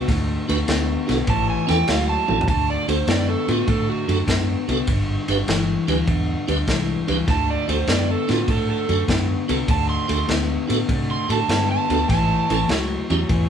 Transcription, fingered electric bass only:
0, 0, Header, 1, 2, 480
1, 0, Start_track
1, 0, Tempo, 600601
1, 64, Time_signature, 4, 2, 24, 8
1, 10781, End_track
2, 0, Start_track
2, 0, Title_t, "Fingered electric bass"
2, 0, Program_c, 0, 33
2, 66, Note_on_c, 0, 38, 85
2, 283, Note_off_c, 0, 38, 0
2, 393, Note_on_c, 0, 38, 89
2, 495, Note_off_c, 0, 38, 0
2, 545, Note_on_c, 0, 38, 99
2, 762, Note_off_c, 0, 38, 0
2, 872, Note_on_c, 0, 35, 110
2, 974, Note_off_c, 0, 35, 0
2, 1020, Note_on_c, 0, 33, 93
2, 1239, Note_off_c, 0, 33, 0
2, 1352, Note_on_c, 0, 40, 91
2, 1453, Note_off_c, 0, 40, 0
2, 1506, Note_on_c, 0, 38, 85
2, 1723, Note_off_c, 0, 38, 0
2, 1829, Note_on_c, 0, 33, 92
2, 1931, Note_off_c, 0, 33, 0
2, 1980, Note_on_c, 0, 38, 77
2, 2198, Note_off_c, 0, 38, 0
2, 2305, Note_on_c, 0, 38, 77
2, 2408, Note_off_c, 0, 38, 0
2, 2456, Note_on_c, 0, 42, 98
2, 2675, Note_off_c, 0, 42, 0
2, 2785, Note_on_c, 0, 45, 98
2, 2888, Note_off_c, 0, 45, 0
2, 2939, Note_on_c, 0, 45, 92
2, 3157, Note_off_c, 0, 45, 0
2, 3263, Note_on_c, 0, 42, 88
2, 3366, Note_off_c, 0, 42, 0
2, 3417, Note_on_c, 0, 42, 92
2, 3635, Note_off_c, 0, 42, 0
2, 3742, Note_on_c, 0, 36, 82
2, 3846, Note_off_c, 0, 36, 0
2, 3898, Note_on_c, 0, 31, 84
2, 4116, Note_off_c, 0, 31, 0
2, 4225, Note_on_c, 0, 31, 87
2, 4328, Note_off_c, 0, 31, 0
2, 4374, Note_on_c, 0, 31, 93
2, 4593, Note_off_c, 0, 31, 0
2, 4700, Note_on_c, 0, 38, 98
2, 4804, Note_off_c, 0, 38, 0
2, 4856, Note_on_c, 0, 40, 100
2, 5075, Note_off_c, 0, 40, 0
2, 5181, Note_on_c, 0, 38, 94
2, 5285, Note_off_c, 0, 38, 0
2, 5335, Note_on_c, 0, 36, 87
2, 5554, Note_off_c, 0, 36, 0
2, 5663, Note_on_c, 0, 37, 89
2, 5766, Note_off_c, 0, 37, 0
2, 5817, Note_on_c, 0, 38, 98
2, 6035, Note_off_c, 0, 38, 0
2, 6142, Note_on_c, 0, 38, 87
2, 6245, Note_off_c, 0, 38, 0
2, 6294, Note_on_c, 0, 42, 95
2, 6514, Note_off_c, 0, 42, 0
2, 6627, Note_on_c, 0, 45, 104
2, 6729, Note_off_c, 0, 45, 0
2, 6779, Note_on_c, 0, 45, 94
2, 6997, Note_off_c, 0, 45, 0
2, 7106, Note_on_c, 0, 42, 95
2, 7208, Note_off_c, 0, 42, 0
2, 7261, Note_on_c, 0, 42, 89
2, 7478, Note_off_c, 0, 42, 0
2, 7587, Note_on_c, 0, 36, 89
2, 7689, Note_off_c, 0, 36, 0
2, 7740, Note_on_c, 0, 38, 91
2, 7958, Note_off_c, 0, 38, 0
2, 8067, Note_on_c, 0, 38, 77
2, 8170, Note_off_c, 0, 38, 0
2, 8221, Note_on_c, 0, 38, 97
2, 8439, Note_off_c, 0, 38, 0
2, 8547, Note_on_c, 0, 45, 95
2, 8650, Note_off_c, 0, 45, 0
2, 8702, Note_on_c, 0, 48, 83
2, 8920, Note_off_c, 0, 48, 0
2, 9026, Note_on_c, 0, 45, 100
2, 9129, Note_off_c, 0, 45, 0
2, 9179, Note_on_c, 0, 43, 89
2, 9398, Note_off_c, 0, 43, 0
2, 9508, Note_on_c, 0, 38, 84
2, 9611, Note_off_c, 0, 38, 0
2, 9664, Note_on_c, 0, 33, 86
2, 9882, Note_off_c, 0, 33, 0
2, 9989, Note_on_c, 0, 33, 81
2, 10093, Note_off_c, 0, 33, 0
2, 10142, Note_on_c, 0, 37, 98
2, 10361, Note_off_c, 0, 37, 0
2, 10470, Note_on_c, 0, 40, 101
2, 10573, Note_off_c, 0, 40, 0
2, 10625, Note_on_c, 0, 40, 94
2, 10781, Note_off_c, 0, 40, 0
2, 10781, End_track
0, 0, End_of_file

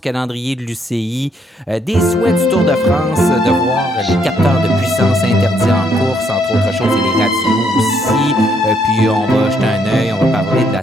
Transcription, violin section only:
0, 0, Header, 1, 2, 480
1, 0, Start_track
1, 0, Tempo, 612245
1, 1524, Time_signature, 4, 2, 24, 8
1, 8452, End_track
2, 0, Start_track
2, 0, Title_t, "Violin section"
2, 0, Program_c, 0, 48
2, 1529, Note_on_c, 0, 72, 52
2, 2455, Note_off_c, 0, 72, 0
2, 2485, Note_on_c, 0, 81, 58
2, 2963, Note_on_c, 0, 79, 51
2, 2964, Note_off_c, 0, 81, 0
2, 3124, Note_off_c, 0, 79, 0
2, 3133, Note_on_c, 0, 77, 49
2, 3287, Note_off_c, 0, 77, 0
2, 3296, Note_on_c, 0, 77, 53
2, 3438, Note_on_c, 0, 76, 64
2, 3447, Note_off_c, 0, 77, 0
2, 4382, Note_off_c, 0, 76, 0
2, 4403, Note_on_c, 0, 76, 60
2, 5344, Note_off_c, 0, 76, 0
2, 5369, Note_on_c, 0, 84, 69
2, 5837, Note_off_c, 0, 84, 0
2, 5846, Note_on_c, 0, 83, 62
2, 6205, Note_off_c, 0, 83, 0
2, 6213, Note_on_c, 0, 81, 53
2, 6317, Note_off_c, 0, 81, 0
2, 6327, Note_on_c, 0, 81, 63
2, 7266, Note_off_c, 0, 81, 0
2, 7285, Note_on_c, 0, 76, 49
2, 8452, Note_off_c, 0, 76, 0
2, 8452, End_track
0, 0, End_of_file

